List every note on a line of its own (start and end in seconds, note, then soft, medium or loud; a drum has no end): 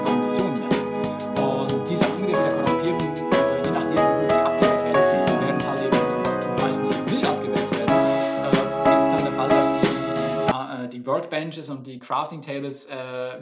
0.00 0.54 G#1 medium
0.00 0.08 D#4 medium
0.00 6.54 G#4 medium
0.00 0.05 B4 medium
0.00 2.64 D#5 medium
0.00 5.23 G#5 medium
0.00 2.64 D#6 medium
0.05 0.38 G#2 medium
0.05 2.63 B2 medium
0.05 0.39 D#3 medium
0.05 0.39 G#3 medium
0.05 1.35 G#3 soft
0.05 0.39 B3 medium
0.05 1.36 B3 medium
0.05 0.38 D#4 medium
0.05 1.01 D#4 medium
0.05 0.37 G#4 medium
0.05 1.00 B4 medium
0.05 closed hi-hat medium
0.22 closed hi-hat soft
0.38 0.71 G#3 soft
0.38 0.71 B3 soft
0.38 0.71 D#4 medium
0.38 0.71 G#4 medium
0.38 kick medium
0.38 closed hi-hat medium
0.55 closed hi-hat medium
0.71 0.98 G#1 medium
0.71 1.36 G#2 medium
0.71 1.37 D#3 medium
0.71 1.35 G#3 medium
0.71 1.36 B3 medium
0.71 1.36 D#4 medium
0.71 1.38 G#4 medium
0.71 snare loud
0.71 closed hi-hat medium
1.04 1.31 G#1 medium
1.04 kick medium
1.04 closed hi-hat medium
1.20 closed hi-hat medium
1.35 1.63 G#1 medium
1.35 1.66 D#3 soft
1.35 1.69 G#3 medium
1.35 1.66 G#3 soft
1.35 1.69 B3 medium
1.35 1.66 B3 medium
1.35 1.68 D#4 medium
1.35 1.67 G#4 medium
1.35 kick medium
1.35 closed hi-hat medium
1.53 closed hi-hat soft
1.68 1.96 G#1 medium
1.68 2.00 G#3 soft
1.68 2.01 B3 soft
1.68 2.01 D#4 soft
1.68 2.01 G#4 medium
1.68 kick medium
1.68 closed hi-hat medium
1.85 closed hi-hat soft
2.01 2.29 G#1 medium
2.01 2.34 G#2 medium
2.01 2.34 D#3 medium
2.01 2.34 G#3 medium
2.01 2.35 B3 medium
2.01 2.33 D#4 medium
2.01 2.32 G#4 medium
2.01 snare loud
2.01 closed hi-hat medium
2.18 closed hi-hat soft
2.33 2.61 G#1 loud
2.33 2.65 E3 medium
2.33 2.66 G#3 soft
2.33 2.66 B3 soft
2.33 2.67 D#4 medium
2.33 2.67 G#4 medium
2.33 2.68 C#5 medium
2.33 open hi-hat medium
2.51 closed hi-hat medium
2.66 3.20 E1 loud
2.66 2.99 E3 medium
2.66 3.00 B3 medium
2.66 5.25 E4 medium
2.66 3.28 E4 medium
2.66 2.99 E4 medium
2.66 2.98 G#4 medium
2.66 3.28 B4 medium
2.66 kick loud
2.66 closed hi-hat medium
2.83 snare soft
2.99 3.31 B3 soft
2.99 3.32 E4 soft
2.99 3.32 G#4 medium
2.99 kick medium
2.99 closed hi-hat medium
3.16 closed hi-hat medium
3.32 3.59 E1 medium
3.32 3.95 E3 medium
3.32 3.97 B3 medium
3.32 3.94 E4 medium
3.32 3.97 E4 medium
3.32 3.98 G#4 medium
3.32 3.99 C#5 medium
3.32 snare loud
3.32 closed hi-hat medium
3.49 closed hi-hat soft
3.64 3.91 F#1 medium
3.64 5.23 E3 medium
3.64 5.24 G#3 soft
3.64 5.24 B3 medium
3.64 kick medium
3.64 closed hi-hat medium
3.80 closed hi-hat medium
3.96 4.24 E1 loud
3.96 4.29 E3 medium
3.96 4.30 B3 medium
3.96 4.30 E4 medium
3.96 4.28 G#4 medium
3.96 4.30 D#5 loud
3.96 kick medium
3.96 closed hi-hat medium
4.29 4.57 E1 medium
4.29 4.62 B3 soft
4.29 4.62 E4 medium
4.29 4.62 G#4 medium
4.29 4.60 G#4 medium
4.29 4.63 E5 loud
4.29 kick medium
4.29 closed hi-hat medium
4.46 closed hi-hat soft
4.62 4.89 E1 loud
4.62 4.95 E3 medium
4.62 4.95 B3 medium
4.62 4.95 E4 medium
4.62 4.93 G#4 medium
4.62 4.94 G#4 medium
4.62 4.93 D#5 loud
4.62 snare loud
4.62 closed hi-hat loud
4.78 closed hi-hat soft
4.94 5.22 E1 medium
4.94 5.27 B3 soft
4.94 5.28 E4 medium
4.94 5.89 F#4 medium
4.94 5.27 G#4 medium
4.94 5.95 C#5 loud
4.94 open hi-hat medium
5.10 closed hi-hat medium
5.27 5.81 D#2 loud
5.27 6.54 B2 medium
5.27 6.54 D#3 medium
5.27 5.60 D#3 medium
5.27 6.54 F#3 soft
5.27 5.60 F#3 medium
5.27 5.60 B3 medium
5.27 5.60 D#4 medium
5.27 5.58 F#4 medium
5.27 7.85 D#5 medium
5.27 6.56 F#5 medium
5.27 7.85 D#6 medium
5.27 kick loud
5.27 closed hi-hat medium
5.59 5.92 B3 soft
5.59 5.92 D#4 medium
5.59 5.92 F#4 medium
5.59 kick medium
5.59 closed hi-hat medium
5.77 closed hi-hat medium
5.92 6.19 D#2 medium
5.92 6.57 D#3 medium
5.92 6.56 F#3 medium
5.92 6.57 B3 medium
5.92 6.23 D#4 medium
5.92 6.58 D#4 medium
5.92 6.58 F#4 medium
5.92 6.26 B4 medium
5.92 snare loud
5.92 closed hi-hat medium
6.09 closed hi-hat soft
6.25 6.52 B1 medium
6.25 7.52 D#4 medium
6.25 7.51 C5 medium
6.25 kick medium
6.25 closed hi-hat medium
6.41 closed hi-hat medium
6.57 6.85 G#1 loud
6.57 7.84 D#3 medium
6.57 6.90 G#3 medium
6.57 7.84 G#3 medium
6.57 6.90 C4 medium
6.57 7.84 C4 medium
6.57 6.89 D#4 medium
6.57 6.88 G#4 medium
6.57 7.87 C5 medium
6.57 7.87 G#5 medium
6.57 kick medium
6.57 snare medium
6.89 7.17 G#1 medium
6.89 7.22 G#3 soft
6.89 7.23 C4 soft
6.89 7.23 D#4 medium
6.89 7.22 G#4 medium
6.89 snare medium
7.07 snare medium
7.22 7.49 G#1 loud
7.22 7.55 G#2 medium
7.22 7.55 D#3 medium
7.22 7.56 G#3 medium
7.22 7.55 C4 medium
7.22 7.54 D#4 medium
7.22 7.53 G#4 medium
7.22 snare medium
7.55 7.82 G#1 medium
7.55 7.88 G#3 soft
7.55 7.88 C4 medium
7.55 7.88 D#4 medium
7.55 7.88 G#4 medium
7.55 snare medium
7.72 snare medium
7.87 8.15 C#2 loud
7.87 8.20 C#3 medium
7.87 8.82 C#3 medium
7.87 8.21 E3 medium
7.87 8.76 C#4 medium
7.87 8.21 C#4 medium
7.87 8.76 E4 medium
7.87 8.20 E4 medium
7.87 8.76 G#4 medium
7.87 8.18 G#4 medium
7.87 10.46 C#5 medium
7.87 10.46 E5 medium
7.87 8.76 E5 medium
7.87 10.52 G#5 medium
7.87 10.46 E6 medium
7.87 kick loud
7.87 crash loud
8.04 snare soft
8.20 8.52 C#4 medium
8.20 8.53 E4 medium
8.20 8.53 G#4 medium
8.20 hi-hat pedal medium
8.20 open hi-hat medium
8.37 8.50 C#2 medium
8.52 8.80 C#2 loud
8.52 8.85 C#3 medium
8.52 8.85 E3 medium
8.52 8.86 C#4 medium
8.52 8.85 E4 loud
8.52 8.84 G#4 medium
8.52 snare loud
8.52 hi-hat pedal medium
8.52 open hi-hat medium
8.85 9.12 C#2 medium
8.85 9.44 C#4 medium
8.85 9.44 E4 medium
8.85 9.18 E4 medium
8.85 9.18 G#4 medium
8.85 9.44 G#4 medium
8.85 9.44 E5 loud
8.85 kick medium
8.85 hi-hat pedal medium
8.85 open hi-hat medium
9.17 9.45 C#2 loud
9.17 9.50 E3 medium
9.17 9.51 C#4 medium
9.17 9.50 E4 medium
9.17 9.49 G#4 medium
9.17 kick medium
9.17 hi-hat pedal medium
9.17 open hi-hat medium
9.49 9.78 C#2 medium
9.49 10.38 C#4 medium
9.49 9.83 C#4 soft
9.49 10.38 E4 medium
9.49 9.83 E4 medium
9.49 9.83 G#4 medium
9.49 10.38 G#4 medium
9.49 10.39 E5 loud
9.49 kick medium
9.49 hi-hat pedal medium
9.49 open hi-hat medium
9.83 10.10 C#2 loud
9.83 10.47 C#3 medium
9.83 10.48 E3 medium
9.83 10.48 C#4 medium
9.83 10.49 E4 medium
9.83 10.49 G#4 loud
9.83 snare loud
9.83 hi-hat pedal medium
9.83 open hi-hat loud
10.16 10.43 D#2 medium
10.16 hi-hat pedal medium
10.16 open hi-hat medium
10.48 10.52 E2 loud
10.48 10.52 E3 medium
10.48 10.52 G#3 medium
10.48 10.52 B3 medium
10.48 10.52 E4 medium
10.48 10.52 G#4 medium
10.48 kick loud
10.48 hi-hat pedal medium
10.48 open hi-hat medium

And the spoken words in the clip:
neuen Missionen mehr. Und diese Angriffe der Korrumpierten, äh, je nachdem, wie gut sie abgewehrt werden, Mhm. werden halt eben meistens eben nicht abgewehrt werden, äh, ist dann der Fall, dass die, äh, die Workbenches und die Crafting Tables äh,